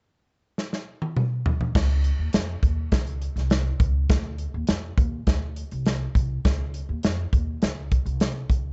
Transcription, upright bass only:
1.75 2.10 C#2 loud
2.19 2.30 D#2 medium
2.34 2.57 F2 medium
2.63 2.86 D#2 medium
2.92 3.27 C#2 medium
3.36 3.71 C2 medium
3.80 4.03 C#2 medium
4.10 4.45 D2 medium
4.54 4.66 D#2 medium
4.69 4.92 F2 loud
4.98 5.21 D#2 medium
5.27 5.62 D2 medium
5.72 6.06 C2 medium
6.15 6.38 C2 medium
6.45 6.79 C#2 medium
6.89 7.00 D#2 medium
7.04 7.27 F2 medium
7.33 7.56 D#2 medium
7.62 7.97 C#2 medium
8.06 8.40 C2 medium
8.50 8.72 C#2 medium

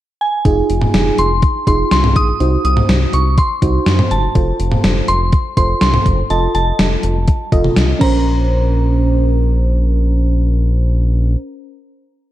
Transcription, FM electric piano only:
0.45 1.31 D#4 medium
0.45 1.31 F4 medium
0.45 1.31 G#4 medium
1.67 2.31 D#4 medium
1.67 2.31 F4 medium
1.67 2.31 G#4 medium
2.40 3.26 D#4 medium
2.40 3.26 F#4 medium
2.40 3.26 C5 medium
3.62 4.26 D#4 medium
3.62 4.26 F#4 medium
3.62 4.26 C5 medium
4.35 5.21 F4 medium
4.35 5.21 A4 medium
4.35 5.21 C5 medium
5.57 6.21 F4 medium
5.57 6.21 A4 medium
5.57 6.21 C5 medium
6.30 7.16 F4 medium
6.30 7.16 A4 medium
6.30 7.16 D#5 medium
7.52 8.01 F4 medium
7.52 8.01 A4 medium
7.52 8.01 D#5 medium
7.99 11.34 C#4 medium
7.99 11.36 A#4 medium
7.99 11.38 C5 medium

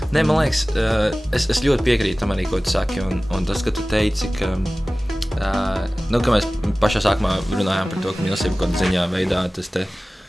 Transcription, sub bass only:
0.14 0.24 G#1 medium
0.36 0.46 G#1 medium
0.68 0.79 G#1 loud
0.80 0.90 G#1 medium
1.02 1.12 G#1 medium
1.24 1.34 G#1 medium
1.57 1.67 E1 medium
1.68 1.78 E1 medium
1.90 2.01 E1 medium
2.12 2.23 E1 medium
2.45 2.56 E1 loud
2.56 2.67 E1 medium
2.78 2.89 E1 medium
3.00 3.11 E1 medium
3.33 3.44 E1 loud
3.45 3.55 E1 medium
3.67 3.77 E1 medium
3.89 3.99 E1 medium
4.21 4.32 E1 loud
4.33 4.43 E1 medium
4.55 4.65 E1 medium
4.77 4.87 E1 medium
5.10 5.20 E1 loud
5.21 5.31 E1 medium
5.43 5.54 E1 medium
5.65 5.76 E1 medium
5.98 6.09 E1 loud
6.09 6.20 E1 medium
6.31 6.42 E1 medium
6.53 6.64 E1 medium
6.86 6.97 E1 loud
6.97 7.08 E1 medium
7.20 7.30 E1 medium
7.42 7.52 E1 medium
8.63 8.73 G#1 loud
8.74 8.84 G#1 medium

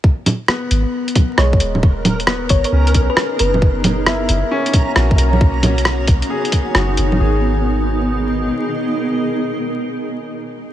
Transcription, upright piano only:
0.49 2.15 B3 medium
1.38 3.05 G#3 soft
2.27 3.80 B3 medium
2.73 3.80 C#4 medium
4.07 5.59 E4 medium
4.51 5.59 C#4 medium
4.96 5.59 F#4 soft
5.16 5.77 A#4 medium
5.28 5.87 C#5 medium
6.30 7.19 G#4 medium
6.75 7.38 F#4 medium
7.20 10.28 G#4 medium

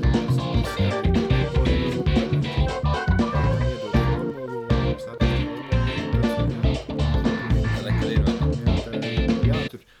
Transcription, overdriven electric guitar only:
0.03 0.17 A#3 soft
0.03 0.17 D4 soft
0.03 0.17 F4 soft
0.03 0.17 D5 medium
0.28 muted overdriven electric guitar stroke medium
0.38 0.59 A#3 loud
0.38 0.53 D4 loud
0.38 0.53 F4 loud
0.38 0.52 C5 loud
0.53 muted overdriven electric guitar stroke soft
0.63 muted overdriven electric guitar stroke soft
0.77 0.88 A#3 medium
0.77 0.88 D4 medium
0.77 0.88 F4 medium
0.77 0.88 C5 medium
0.89 muted overdriven electric guitar stroke soft
1.04 muted overdriven electric guitar stroke soft
1.14 muted overdriven electric guitar stroke soft
1.30 1.39 A#3 medium
1.30 1.39 D4 medium
1.30 1.40 F4 medium
1.30 1.40 C5 medium
1.40 muted overdriven electric guitar stroke soft
1.55 muted overdriven electric guitar stroke soft
1.65 1.86 C4 medium
1.65 1.87 E4 medium
1.65 1.87 F#4 medium
1.65 1.87 B4 loud
1.92 muted overdriven electric guitar stroke soft
2.08 2.21 C4 medium
2.08 2.21 E4 medium
2.08 2.21 F#4 medium
2.08 2.21 C5 medium
2.33 muted overdriven electric guitar stroke soft
2.44 2.64 C4 loud
2.44 2.60 E4 loud
2.44 2.59 F#4 loud
2.44 2.59 B4 loud
2.61 muted overdriven electric guitar stroke soft
2.70 muted overdriven electric guitar stroke soft
2.85 2.95 C4 medium
2.85 2.95 E4 medium
2.85 2.95 F#4 medium
2.85 2.96 B4 medium
2.96 muted overdriven electric guitar stroke soft
3.11 muted overdriven electric guitar stroke medium
3.21 muted overdriven electric guitar stroke medium
3.35 3.44 C4 medium
3.35 3.45 E4 medium
3.35 3.45 F#4 medium
3.35 3.46 B4 medium
3.45 muted overdriven electric guitar stroke soft
3.61 muted overdriven electric guitar stroke soft
3.95 4.14 A#3 loud
3.95 4.14 D4 loud
3.95 4.13 F4 loud
3.95 4.13 D5 loud
4.71 4.90 A#3 loud
4.71 4.90 D4 loud
4.71 4.90 F4 loud
4.71 4.89 C5 loud
5.21 5.40 A#3 loud
5.21 5.40 D4 loud
5.21 5.40 F4 loud
5.21 5.39 C5 loud
5.73 muted overdriven electric guitar stroke soft
5.87 5.97 D4 medium
5.87 5.97 F4 medium
5.87 5.97 A4 medium
5.87 5.99 E5 medium
5.98 muted overdriven electric guitar stroke medium
6.14 muted overdriven electric guitar stroke soft
6.24 muted overdriven electric guitar stroke soft
6.39 muted overdriven electric guitar stroke soft
6.64 6.74 D4 medium
6.64 6.74 F4 medium
6.64 6.74 A4 medium
6.64 6.75 E5 medium
6.75 muted overdriven electric guitar stroke soft
6.90 muted overdriven electric guitar stroke medium
6.99 7.20 D4 medium
6.99 7.15 F4 medium
6.99 7.14 A4 medium
6.99 7.13 D5 medium
7.15 muted overdriven electric guitar stroke soft
7.24 7.45 D4 medium
7.24 7.45 F4 medium
7.24 7.46 A4 medium
7.24 7.46 D5 medium
7.49 muted overdriven electric guitar stroke soft
7.64 7.73 D4 medium
7.64 7.73 F4 medium
7.64 7.74 A4 medium
7.64 7.74 D5 medium
7.74 muted overdriven electric guitar stroke soft
7.89 7.99 D4 medium
7.89 7.99 F4 medium
7.89 8.00 A4 medium
7.89 8.00 E5 medium
8.00 muted overdriven electric guitar stroke soft
8.16 muted overdriven electric guitar stroke soft
8.26 muted overdriven electric guitar stroke soft
8.42 muted overdriven electric guitar stroke soft
8.68 8.77 D4 medium
8.68 8.77 F4 medium
8.68 8.77 A4 medium
8.68 8.78 E5 medium
8.78 muted overdriven electric guitar stroke soft
8.93 muted overdriven electric guitar stroke soft
9.02 9.23 D4 medium
9.02 9.18 F4 medium
9.02 9.18 A4 medium
9.02 9.17 D5 medium
9.18 muted overdriven electric guitar stroke soft
9.30 muted overdriven electric guitar stroke soft
9.44 muted overdriven electric guitar stroke soft
9.53 9.68 D4 medium
9.53 9.68 F4 medium
9.53 9.68 A4 medium
9.53 9.68 D5 medium

